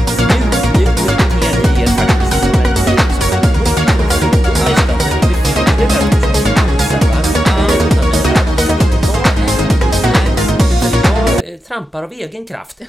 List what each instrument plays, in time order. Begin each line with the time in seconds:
Already playing: supersaw synth A#3 C#4 F4 C#5
0.07 analog synth bass A#1, synth arpeggio sound A#3, synth pluck A#4, digital synth lead A#5, open hi-hat, tambourine
0.18 analog synth bass A#1, synth arpeggio sound A#3, synth pluck C#5 F5, digital synth lead F6, closed hi-hat, tambourine
0.30 synth arpeggio sound F4, synth pluck A#4, digital synth lead A#5, kick, clap, closed hi-hat, tambourine
0.41 analog synth bass A#1, synth arpeggio sound G#3, synth pluck A#4, digital synth lead A#5, tambourine
0.52 analog synth bass A#1, synth arpeggio sound C4, synth pluck C#5 F5, digital synth lead F6, cross-stick, open hi-hat, tambourine
0.63 analog synth bass A#1, synth arpeggio sound A#3, synth pluck A#4, digital synth lead A#5, closed hi-hat, tambourine
0.74 synth arpeggio sound A#4, synth pluck A#4, digital synth lead A#5, kick, closed hi-hat, tambourine
0.86 analog synth bass A#1, synth arpeggio sound A#3, synth pluck C#5 F5, digital synth lead F6, closed hi-hat, tambourine
0.97 analog synth bass A#1, synth arpeggio sound G#3, synth pluck A#4, digital synth lead A#5, open hi-hat, tambourine
1.08 analog synth bass G#1, synth arpeggio sound A#3, synth pluck C#5 F5, digital synth lead F6, closed hi-hat, tambourine
1.19 synth arpeggio sound F4, synth pluck A#4, digital synth lead A#5, kick, clap, closed hi-hat, tambourine
1.30 analog synth bass A#1, synth arpeggio sound C#4, synth pluck A#4, digital synth lead A#5, tambourine
1.42 analog synth bass A#1, synth arpeggio sound A#4, synth pluck C#5 A#5, digital synth lead A#6, cross-stick, open hi-hat, tambourine
1.53 analog synth bass A#1, synth arpeggio sound A#3, synth pluck A#4, digital synth lead A#5, closed hi-hat, tambourine
1.64 synth arpeggio sound A#3, supersaw synth F#4 C#5, synth pluck A#4 F#5, digital synth lead F#6, kick, closed hi-hat, tambourine
1.75 analog synth bass F#1, synth pluck F#4, digital synth lead F#5, closed hi-hat, tambourine
1.86 analog synth bass F#1, synth arpeggio sound A#3, synth pluck F#4, digital synth lead F#5, open hi-hat, tambourine
1.98 analog synth bass F#1, synth arpeggio sound A#3, synth pluck A#4 F#5, digital synth lead F#6, closed hi-hat, tambourine
2.09 synth arpeggio sound F4, synth pluck F#4, digital synth lead F#5, kick, clap, closed hi-hat, tambourine
2.20 analog synth bass F#1, synth arpeggio sound G#3, synth pluck F#4, digital synth lead F#5, tambourine
2.31 analog synth bass F#1, synth arpeggio sound C4, synth pluck A#4 F#5, digital synth lead F#6, open hi-hat, tambourine
2.42 analog synth bass F#1, synth arpeggio sound A#3, synth pluck F#4, digital synth lead F#5, closed hi-hat, tambourine
2.54 synth pluck F#4, synth arpeggio sound A#4, digital synth lead F#5, kick, closed hi-hat, tambourine
2.65 analog synth bass F#1, synth arpeggio sound A#3, synth pluck A#4 F#5, digital synth lead F#6, cross-stick, closed hi-hat, tambourine
2.76 analog synth bass F#1, synth arpeggio sound G#3, synth pluck F#4, digital synth lead F#5, open hi-hat, tambourine
2.87 analog synth bass F#1, synth arpeggio sound A#3, synth pluck F#4 D#5, digital synth lead D#6, closed hi-hat, tambourine
2.98 synth arpeggio sound F4, synth pluck F#4, digital synth lead F#5, kick, clap, closed hi-hat, tambourine
3.10 analog synth bass F#1, synth arpeggio sound C#4, synth pluck F#4, digital synth lead F#5, closed hi-hat, tambourine
3.21 analog synth bass F#1, synth pluck A#4 C#5, synth arpeggio sound A#4, digital synth lead C#6, open hi-hat, tambourine
3.32 analog synth bass F#2, synth arpeggio sound A#3, synth pluck F#4, digital synth lead F#5, closed hi-hat, tambourine
3.43 synth arpeggio sound A#3, supersaw synth D#4 F#4, synth pluck C#5 F5, digital synth lead F6, kick, closed hi-hat, ride, tambourine
3.54 analog synth bass D#2, synth pluck A#4, digital synth lead A#5, closed hi-hat, tambourine
3.65 analog synth bass D#2, synth arpeggio sound A#3, synth pluck A#4, digital synth lead A#5, open hi-hat, tambourine
3.77 analog synth bass D#2, synth arpeggio sound A#3, synth pluck C#5 F5, digital synth lead F6, closed hi-hat, tambourine
3.88 synth arpeggio sound F4, synth pluck A#4, digital synth lead A#5, kick, clap, closed hi-hat, ride, tambourine
3.99 analog synth bass D#2, synth arpeggio sound G#3, synth pluck A#4, digital synth lead A#5, tambourine
4.10 analog synth bass D#2, synth arpeggio sound C4, synth pluck C#5 F5, digital synth lead F6, cross-stick, open hi-hat, tambourine
4.21 analog synth bass D#2, synth arpeggio sound A#3, synth pluck A#4, digital synth lead A#5, closed hi-hat, tambourine
4.33 synth arpeggio sound A#4, synth pluck A#4, digital synth lead A#5, kick, closed hi-hat, ride, tambourine
4.44 analog synth bass D#2, synth arpeggio sound A#3, synth pluck C#5 F5, digital synth lead F6, closed hi-hat, tambourine
4.55 analog synth bass D#2, synth arpeggio sound G#3, synth pluck A#4, digital synth lead A#5, open hi-hat, tambourine
4.66 analog synth bass C#2, synth arpeggio sound A#3, synth pluck D#5 F#5, digital synth lead F#6, closed hi-hat, tambourine
4.77 synth arpeggio sound F4, synth pluck A#4, digital synth lead A#5, kick, clap, closed hi-hat, ride, tambourine
4.89 analog synth bass D#2, synth arpeggio sound C#4, synth pluck A#4, digital synth lead A#5, tambourine
5.00 analog synth bass D#2, synth arpeggio sound A#4, synth pluck F#5 A#5, digital synth lead A#6, cross-stick, open hi-hat, tambourine
5.11 analog synth bass D#2, synth arpeggio sound A#3, synth pluck A#4, digital synth lead A#5, closed hi-hat, tambourine
5.22 supersaw synth G#3 C#4, synth arpeggio sound A#3, synth pluck C5 D#5, digital synth lead D#6, kick, closed hi-hat, ride, tambourine
5.33 analog synth bass C#2, synth pluck G#4, digital synth lead G#5, closed hi-hat, tambourine
5.45 analog synth bass C#2, synth arpeggio sound A#3, synth pluck G#4, digital synth lead G#5, open hi-hat, tambourine
5.56 analog synth bass C#2, synth arpeggio sound A#3, synth pluck C5 D#5, digital synth lead D#6, closed hi-hat, tambourine
5.67 synth arpeggio sound F4, synth pluck G#4, digital synth lead G#5, kick, clap, closed hi-hat, ride, tambourine
5.78 analog synth bass C#2, synth arpeggio sound G#3, synth pluck G#4, digital synth lead G#5, tambourine
5.89 analog synth bass C#2, synth arpeggio sound C4, synth pluck C5 D#5, digital synth lead D#6, open hi-hat, tambourine
6.01 analog synth bass C#2, synth arpeggio sound A#3, synth pluck G#4, digital synth lead G#5, closed hi-hat, tambourine
6.12 synth pluck G#4, synth arpeggio sound A#4, digital synth lead G#5, kick, closed hi-hat, ride, tambourine
6.23 analog synth bass C#2, synth arpeggio sound A#3, synth pluck C5 D#5, digital synth lead D#6, cross-stick, closed hi-hat, tambourine
6.34 analog synth bass C#2, synth arpeggio sound G#3, synth pluck G#4, digital synth lead G#5, open hi-hat, tambourine
6.45 analog synth bass G#1, synth arpeggio sound A#3, synth pluck C#5 F5, digital synth lead F6, closed hi-hat, tambourine
6.57 synth arpeggio sound F4, synth pluck G#4, digital synth lead G#5, kick, clap, closed hi-hat, ride, tambourine
6.68 analog synth bass C#2, synth arpeggio sound C#4, synth pluck G#4, digital synth lead G#5, tambourine
6.79 analog synth bass C#2, synth arpeggio sound A#4, synth pluck F5 G#5, digital synth lead G#6, open hi-hat, tambourine
6.90 analog synth bass C#2, synth arpeggio sound A#3, synth pluck G#4, digital synth lead G#5, closed hi-hat, tambourine
7.01 synth arpeggio sound A#3, supersaw synth A#3 F#4, synth pluck A#4 C#5, digital synth lead C#6, kick, closed hi-hat, ride, tambourine
7.13 analog synth bass D#2, synth pluck D#4, digital synth lead D#5, closed hi-hat, tambourine
7.24 analog synth bass D#2, synth arpeggio sound A#3, synth pluck D#4, digital synth lead D#5, open hi-hat, tambourine
7.35 analog synth bass D#2, synth arpeggio sound A#3, synth pluck A#4 C#5, digital synth lead C#6, closed hi-hat, tambourine
7.46 synth pluck D#4, synth arpeggio sound F4, digital synth lead D#5, kick, clap, closed hi-hat, ride, tambourine
7.57 analog synth bass D#2, synth arpeggio sound G#3, synth pluck D#4, digital synth lead D#5, tambourine
7.68 analog synth bass D#2, synth arpeggio sound C4, synth pluck A#4 C#5, digital synth lead C#6, cross-stick, open hi-hat, tambourine
7.80 analog synth bass D#2, synth arpeggio sound A#3, synth pluck D#4, digital synth lead D#5, closed hi-hat, tambourine
7.91 synth pluck D#4, synth arpeggio sound A#4, digital synth lead D#5, kick, closed hi-hat, ride, tambourine
8.02 analog synth bass D#2, synth arpeggio sound A#3, synth pluck A#4 C#5, digital synth lead C#6, closed hi-hat, tambourine
8.13 analog synth bass D#2, synth arpeggio sound G#3, synth pluck D#4, digital synth lead D#5, open hi-hat, tambourine
8.24 analog synth bass C#2, synth arpeggio sound A#3, synth pluck F#4 D#5, digital synth lead D#6, closed hi-hat, tambourine
8.36 synth pluck D#4, synth arpeggio sound F4, digital synth lead D#5, kick, clap, closed hi-hat, ride, tambourine
8.47 analog synth bass D#2, synth arpeggio sound C#4, synth pluck D#4, digital synth lead D#5, tambourine
8.58 analog synth bass D#2, synth arpeggio sound A#4, synth pluck D#5 F#5, digital synth lead F#6, cross-stick, open hi-hat, tambourine
8.69 analog synth bass D#2, synth arpeggio sound A#3, synth pluck D#4, digital synth lead D#5, closed hi-hat, tambourine
8.80 supersaw synth G#3 C4 C5, synth arpeggio sound A#3, synth pluck G#4 C5, digital synth lead C6, kick, closed hi-hat, ride, tambourine
8.91 analog synth bass G#1, synth pluck D#4, digital synth lead D#5, closed hi-hat, tambourine
9.03 analog synth bass G#1, synth arpeggio sound A#3, synth pluck D#4, digital synth lead D#5, kick, open hi-hat, tambourine
9.14 analog synth bass G#1, synth arpeggio sound A#3, synth pluck G#4 C5, digital synth lead C6, closed hi-hat, tambourine
9.25 synth pluck D#4, synth arpeggio sound F4, digital synth lead D#5, kick, clap, closed hi-hat, ride, tambourine
9.36 analog synth bass G#1, synth arpeggio sound G#3, synth pluck D#4, digital synth lead D#5, closed hi-hat, tambourine
9.47 analog synth bass G#1, synth arpeggio sound C4, synth pluck G#4 C5, digital synth lead C6, open hi-hat, tambourine
9.59 analog synth bass G#1, synth arpeggio sound A#3, synth pluck D#4, digital synth lead D#5, closed hi-hat, tambourine
9.70 synth pluck D#4, synth arpeggio sound A#4, digital synth lead D#5, kick, closed hi-hat, ride, tambourine
9.81 analog synth bass G#1, synth arpeggio sound A#3, synth pluck C4 G#4, digital synth lead G#5, cross-stick, closed hi-hat, tambourine
9.92 analog synth bass F#1, synth arpeggio sound G#3, synth pluck D#4, digital synth lead D#5, open hi-hat, tambourine
10.04 analog synth bass A#1, synth arpeggio sound A#3, synth pluck D#4 F#4, digital synth lead F#5, closed hi-hat, tambourine
10.15 synth pluck D#4, synth arpeggio sound F4, digital synth lead D#5, kick, clap, closed hi-hat, ride, tambourine
10.26 analog synth bass G#1, synth arpeggio sound C4, synth pluck D#4, digital synth lead D#5, cross-stick, closed hi-hat, tambourine
10.37 analog synth bass G#1, synth pluck G#3 F4, synth arpeggio sound A#4, digital synth lead F5, open hi-hat, tambourine
10.48 analog synth bass G#1, synth arpeggio sound A#3, synth pluck D#4, digital synth lead D#5, closed hi-hat, tambourine
10.59 synth arpeggio sound A#3, supersaw synth A#3 C#4 F4 C#5, synth pluck A#4 C#5, digital synth lead C#6, kick, closed hi-hat, ride, tambourine, crash
10.71 analog synth bass A#1, synth pluck F4, digital synth lead F5, closed hi-hat, tambourine
10.82 analog synth bass A#1, synth arpeggio sound A#3, synth pluck F4, digital synth lead F5, open hi-hat, tambourine
10.93 analog synth bass A#1, synth arpeggio sound A#3, synth pluck A#4 C#5, digital synth lead C#6, closed hi-hat, tambourine
11.04 synth arpeggio sound F4, synth pluck F4, digital synth lead F5, kick, clap, closed hi-hat, ride, tambourine
11.15 analog synth bass A#1, synth arpeggio sound G#3, synth pluck F4, digital synth lead F5, tambourine
11.27 analog synth bass A#1, synth arpeggio sound C4, synth pluck A#4 C#5, digital synth lead C#6, cross-stick, open hi-hat, tambourine